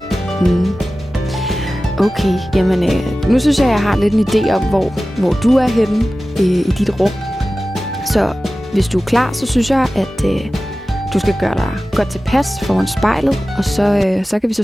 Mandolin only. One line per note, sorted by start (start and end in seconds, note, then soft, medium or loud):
0.10 0.15 E5 medium
0.28 0.44 D5 medium
0.45 0.93 D5 medium
1.34 1.67 A5 loud
1.67 1.84 B5 loud
1.84 1.89 A5 loud
2.02 2.52 G5 loud
2.53 3.53 F#5 medium
3.92 4.28 D5 medium
4.27 4.43 A5 medium
4.43 4.92 G5 loud
4.96 5.29 E5 medium
5.32 5.47 D5 medium
5.48 6.49 D5 medium
6.70 7.03 C5 medium
7.05 7.20 G5 medium
7.21 7.39 G5 medium
7.40 7.56 G5 medium
7.57 7.73 G5 medium
7.75 7.93 A5 medium
7.93 8.10 G5 medium
8.11 9.28 F#5 medium
10.03 10.34 D5 medium
10.54 10.86 A5 medium
10.89 11.21 G5 medium
11.23 11.57 G5 medium
11.57 11.93 E5 medium
11.93 12.17 D5 medium
12.27 12.44 E5 medium
12.44 12.60 G5 medium
12.61 12.78 A5 medium
12.79 12.96 G5 medium
12.96 13.14 E5 medium
13.13 13.30 D5 medium
13.31 13.48 E5 medium
13.48 13.97 F#5 medium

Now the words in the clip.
Mm. Okay, jamen øh, nu synes jeg, jeg har lidt en idé om, hvor, hvor du er henne øh, i dit rum. Så hvis du er klar, så synes jeg, at øh, du skal gøre dig godt tilpas foran spejlet, og så, øh, så kan vi så